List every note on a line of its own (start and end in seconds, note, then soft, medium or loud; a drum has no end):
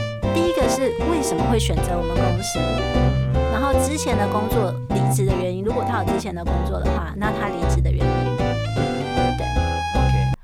0.00 0.22 A2 medium
0.22 0.45 G2 medium
0.22 0.43 C3 medium
0.22 0.44 G3 medium
0.22 0.44 A#3 medium
0.22 0.44 E4 medium
0.22 0.44 G4 medium
0.22 0.86 C5 loud
0.46 muted upright bass stroke soft
0.61 0.98 E2 medium
0.61 0.73 C3 medium
0.61 0.73 G3 medium
0.61 0.73 A#3 medium
0.61 0.73 E4 medium
0.61 0.73 G4 medium
0.85 1.63 A#4 medium
0.99 1.37 D2 medium
0.99 1.21 C3 medium
0.99 1.21 G3 medium
0.99 1.21 A#3 medium
0.99 1.22 E4 medium
0.99 1.22 G4 medium
1.24 1.38 A#3 soft
1.24 1.38 E4 medium
1.24 1.38 G4 medium
1.38 1.76 C2 medium
1.38 1.50 C3 medium
1.38 1.50 G3 medium
1.38 1.50 A#3 medium
1.38 1.50 E4 medium
1.38 1.51 G4 medium
1.76 2.15 G1 medium
1.76 1.98 D3 medium
1.76 1.99 F3 medium
1.76 1.99 B3 medium
1.76 1.99 D4 medium
1.76 1.88 G4 medium
1.76 1.99 G4 medium
2.01 2.17 B4 medium
2.16 2.39 A1 medium
2.16 2.28 D3 medium
2.16 2.28 F3 medium
2.16 2.28 B3 medium
2.16 2.28 D4 medium
2.16 2.28 G4 medium
2.16 2.38 D5 medium
2.39 2.56 F5 medium
2.39 muted upright bass stroke soft
2.55 2.93 B1 medium
2.55 2.77 D3 medium
2.55 2.77 F3 medium
2.55 2.77 B3 medium
2.55 2.77 D4 medium
2.55 2.77 G4 medium
2.55 2.79 E5 medium
2.78 2.93 B3 soft
2.78 2.94 D4 medium
2.78 2.94 G4 medium
2.78 3.18 D5 medium
2.94 3.32 C2 medium
2.94 3.05 D3 medium
2.94 3.05 F3 medium
2.94 3.06 B3 medium
2.94 3.06 D4 medium
2.94 3.06 G4 medium
3.32 3.71 D2 medium
3.32 3.55 D3 medium
3.32 3.55 F3 medium
3.32 3.55 C4 medium
3.32 3.55 D4 medium
3.32 3.55 A4 medium
3.32 3.92 C5 medium
3.73 4.10 F2 medium
3.73 3.84 D3 medium
3.73 3.84 F3 medium
3.73 3.84 C4 medium
3.73 3.84 D4 medium
3.73 3.84 A4 medium
3.97 4.70 B4 medium
4.11 4.49 G2 medium
4.11 4.32 D3 medium
4.11 4.32 F3 medium
4.11 4.33 B3 medium
4.11 4.33 D4 medium
4.11 4.33 G4 medium
4.35 4.50 B3 soft
4.35 4.50 D4 soft
4.35 4.50 G4 medium
4.50 4.89 B2 medium
4.50 4.61 D3 medium
4.50 4.62 F3 medium
4.50 4.62 B3 medium
4.50 4.62 D4 medium
4.50 4.62 G4 medium
4.90 5.27 C3 medium
4.90 5.10 C3 medium
4.90 5.11 G3 medium
4.90 5.11 A#3 medium
4.90 5.11 E4 medium
4.90 5.11 G4 medium
5.29 5.66 A#2 medium
5.29 5.40 C3 medium
5.29 5.40 G3 medium
5.29 5.40 A#3 medium
5.29 5.40 E4 medium
5.29 5.40 G4 loud
5.68 6.05 G2 medium
5.68 5.89 C3 medium
5.68 5.89 G3 medium
5.68 5.89 A#3 medium
5.68 5.89 E4 medium
5.68 5.90 G4 medium
5.92 6.06 A#3 soft
5.92 6.07 E4 soft
5.92 6.06 G4 medium
6.06 6.44 E2 medium
6.06 6.18 C3 medium
6.06 6.18 G3 medium
6.06 6.18 A#3 medium
6.06 6.18 E4 medium
6.06 6.18 G4 medium
6.46 6.83 C#2 medium
6.46 6.66 C#3 medium
6.46 6.67 E3 medium
6.46 6.67 A#3 medium
6.46 6.67 C#4 medium
6.46 6.67 G4 medium
6.84 7.22 D2 medium
6.84 6.95 C#3 medium
6.84 6.95 E3 medium
6.84 6.96 A#3 medium
6.84 6.96 C#4 medium
6.84 6.96 G4 medium
7.23 7.45 C#2 medium
7.23 7.44 C#3 medium
7.23 7.44 E3 medium
7.23 7.44 A#3 medium
7.23 7.44 C#4 medium
7.23 7.45 G4 medium
7.47 7.61 A#3 soft
7.47 7.61 C#4 medium
7.47 7.61 G4 medium
7.47 muted upright bass stroke soft
7.61 8.00 C2 medium
7.61 7.73 C#3 medium
7.61 7.73 E3 medium
7.61 7.73 A#3 medium
7.61 7.73 C#4 medium
7.61 7.73 G4 medium
8.00 8.38 B1 medium
8.00 8.21 D3 medium
8.00 8.21 F3 medium
8.00 8.21 B3 medium
8.00 8.22 D4 medium
8.00 8.22 G4 medium
8.00 8.28 G4 medium
8.27 8.42 B4 medium
8.38 8.77 A1 medium
8.38 8.50 D3 medium
8.38 8.50 F3 medium
8.38 8.50 B3 medium
8.38 8.50 D4 medium
8.38 8.51 G4 medium
8.38 8.66 D5 medium
8.65 9.02 F5 medium
8.76 9.15 G1 medium
8.76 8.98 D3 medium
8.76 8.98 F3 medium
8.76 8.98 B3 medium
8.76 8.98 D4 medium
8.76 8.99 G4 medium
9.00 9.16 B3 soft
9.00 9.16 D4 medium
9.00 9.16 G4 medium
9.00 9.38 G5 loud
9.16 9.55 B1 medium
9.16 9.27 D3 medium
9.16 9.28 F3 medium
9.16 9.28 B3 medium
9.16 9.28 D4 medium
9.16 9.28 G4 medium
9.41 10.34 G#5 medium
9.56 9.94 E2 medium
9.56 9.77 E3 medium
9.56 9.77 C4 medium
9.56 9.77 D4 medium
9.56 9.77 G#4 medium
9.94 10.31 C2 medium
9.94 10.06 E3 medium
9.94 10.06 C4 medium
9.94 10.06 D4 medium
9.94 10.07 G#4 medium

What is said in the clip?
第一个是为什么会选择我们公司？嗯嗯。然后之前的工作离职的原因，如果他有之前的工作的话，那他离职的原因？嗯嗯嗯。对。OK。